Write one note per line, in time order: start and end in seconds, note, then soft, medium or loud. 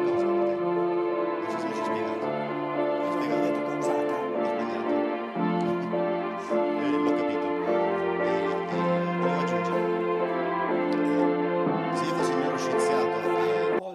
0.00 2.16 D2 soft
0.00 1.86 A2 soft
0.00 0.95 D3 soft
0.00 0.53 G3 soft
0.00 0.24 A3 soft
0.00 0.54 F4 soft
0.00 1.66 F4 soft
0.00 0.60 F4 soft
0.00 0.55 A4 soft
0.00 1.05 D5 medium
0.41 0.98 D5 soft
0.55 1.11 F3 soft
0.55 1.63 F4 soft
0.55 1.63 A4 soft
0.76 1.33 A4 soft
1.10 2.06 D3 soft
1.10 1.67 E3 soft
1.10 2.17 E4 medium
1.10 1.70 D5 soft
1.48 2.07 A3 soft
1.67 2.22 D3 soft
1.67 2.21 F4 soft
1.67 2.21 A4 soft
1.86 2.22 A2 soft
2.21 5.35 D2 soft
2.21 2.74 D2 soft
2.21 3.83 D4 medium
2.21 2.48 D4 soft
2.21 2.47 A4 soft
2.21 2.47 F5 soft
2.46 2.76 F4 soft
2.46 2.75 D5 soft
2.74 3.03 D4 soft
2.74 3.26 F4 soft
2.74 3.03 A4 soft
2.74 3.26 D5 soft
2.74 3.02 F5 soft
3.03 3.30 F4 soft
3.03 3.30 D5 soft
3.29 3.80 A3 soft
3.29 3.56 D4 soft
3.29 3.80 F4 soft
3.29 3.56 A4 soft
3.29 3.80 D5 soft
3.29 3.54 F5 soft
3.53 3.83 F4 soft
3.53 3.82 D5 soft
3.82 4.36 C4 medium
3.82 4.10 D4 soft
3.82 4.32 F4 soft
3.82 4.10 A4 soft
3.82 4.37 A4 soft
3.82 4.32 D5 soft
3.82 4.09 F5 soft
4.07 4.35 D5 soft
4.12 4.37 F4 soft
4.34 4.83 A3 soft
4.34 5.40 A#3 medium
4.34 4.61 D4 soft
4.34 4.83 F4 soft
4.34 5.40 G4 soft
4.34 4.61 A4 soft
4.34 4.83 D5 soft
4.34 4.59 F5 soft
4.60 4.87 F4 soft
4.60 4.88 D5 soft
4.86 5.13 D4 soft
4.86 5.34 F4 soft
4.86 5.13 A4 soft
4.86 5.35 D5 soft
4.86 5.13 F5 soft
5.13 5.39 F4 soft
5.13 5.40 D5 soft
5.35 5.91 F2 medium
5.35 11.69 F2 soft
5.35 5.64 D4 soft
5.35 5.64 A4 soft
5.39 6.49 A3 medium
5.39 5.94 F4 soft
5.39 5.65 F5 soft
5.64 5.93 F4 soft
5.64 5.94 D5 soft
5.93 6.23 D4 soft
5.93 6.47 F4 soft
5.93 6.51 G4 soft
5.93 6.22 A4 soft
5.93 6.46 D5 soft
5.93 6.23 F5 soft
6.22 6.51 F4 soft
6.22 6.51 D5 soft
6.49 7.05 A3 soft
6.49 7.67 D4 medium
6.49 6.78 D4 soft
6.49 7.05 F4 soft
6.49 6.78 A4 soft
6.49 7.67 A4 medium
6.49 7.05 D5 soft
6.49 6.76 F5 soft
6.79 7.09 F4 soft
6.79 7.09 D5 soft
7.07 7.37 D4 soft
7.07 7.62 F4 soft
7.07 7.37 A4 soft
7.07 7.63 D5 soft
7.07 7.39 F5 soft
7.36 7.66 F4 soft
7.36 7.67 D5 soft
7.64 8.16 A3 soft
7.64 7.91 D4 soft
7.64 8.16 F4 soft
7.64 8.72 G4 medium
7.64 7.91 A4 soft
7.64 8.20 A#4 medium
7.64 8.17 D5 soft
7.64 7.92 F5 soft
7.92 8.20 F4 soft
7.92 8.21 D5 soft
8.19 8.46 D4 soft
8.19 8.67 F4 soft
8.19 8.45 A4 soft
8.19 8.72 A4 medium
8.19 8.67 D5 soft
8.19 8.47 F5 soft
8.45 8.71 F4 soft
8.45 8.72 D5 soft
8.70 9.21 F2 medium
8.70 8.94 C4 medium
8.70 10.22 F4 medium
8.70 8.95 A4 soft
8.70 9.21 C5 medium
8.70 8.94 F5 soft
8.97 9.23 F4 soft
8.97 9.22 C5 soft
8.97 9.23 C5 soft
9.21 9.47 C4 soft
9.21 9.69 F4 soft
9.21 9.47 A4 soft
9.21 9.73 A#4 medium
9.21 9.69 C5 soft
9.21 9.48 F5 soft
9.48 9.73 F4 soft
9.48 9.73 C5 soft
9.71 10.17 A3 soft
9.71 9.95 C4 soft
9.71 10.18 F4 soft
9.71 9.95 A4 soft
9.71 10.22 A4 medium
9.71 10.18 C5 soft
9.71 9.95 F5 soft
9.96 10.22 F4 soft
9.96 10.21 C5 soft
9.96 10.22 C5 soft
10.18 10.44 C4 soft
10.18 10.69 E4 medium
10.18 10.65 F4 soft
10.18 10.44 A4 soft
10.18 10.65 C5 soft
10.18 10.46 F5 soft
10.23 10.71 G4 medium
10.43 10.69 F4 soft
10.43 10.69 C5 soft
10.69 11.15 A3 soft
10.69 10.93 C4 soft
10.69 11.69 D4 medium
10.69 11.15 F4 soft
10.69 10.92 A4 soft
10.69 11.69 A4 medium
10.69 11.15 C5 soft
10.69 10.93 F5 soft
10.93 11.20 F4 soft
10.93 11.19 C5 soft
11.18 11.44 C4 soft
11.18 11.65 F4 soft
11.18 11.44 A4 soft
11.18 11.65 C5 soft
11.18 11.44 F5 soft
11.43 11.69 F4 soft
11.43 11.69 C5 soft
11.66 12.19 A1 medium
11.66 13.79 A1 medium
11.66 12.73 C4 medium
11.66 11.93 C4 medium
11.66 12.22 F4 medium
11.66 11.93 A4 medium
11.66 11.93 F5 medium
11.94 12.22 F4 soft
11.94 12.21 C5 soft
11.94 12.22 C5 soft
12.19 12.49 C4 soft
12.19 12.70 F4 soft
12.19 12.75 G4 medium
12.19 12.71 A4 soft
12.19 12.49 A4 soft
12.19 12.48 F5 soft
12.46 12.76 F4 soft
12.46 12.74 C5 soft
12.46 12.76 C5 soft
12.72 13.20 A3 soft
12.72 13.00 C4 soft
12.72 13.21 F4 medium
12.72 13.72 F4 medium
12.72 13.21 A4 medium
12.72 12.99 A4 soft
12.72 13.26 A4 medium
12.72 12.99 F5 soft
13.01 13.26 F4 soft
13.01 13.26 C5 soft
13.24 13.69 F4 soft
13.24 13.70 A4 medium
13.24 13.74 A4 medium
13.24 13.51 F5 soft
13.28 13.51 C4 soft
13.28 13.51 A4 medium
13.50 13.74 F4 soft
13.50 13.74 C5 soft
13.50 13.75 C5 soft
13.72 13.79 A3 medium
13.72 13.79 C4 soft
13.72 13.79 D4 medium
13.72 13.79 F4 medium
13.72 13.79 G4 medium
13.72 13.79 A4 medium
13.72 13.79 F5 soft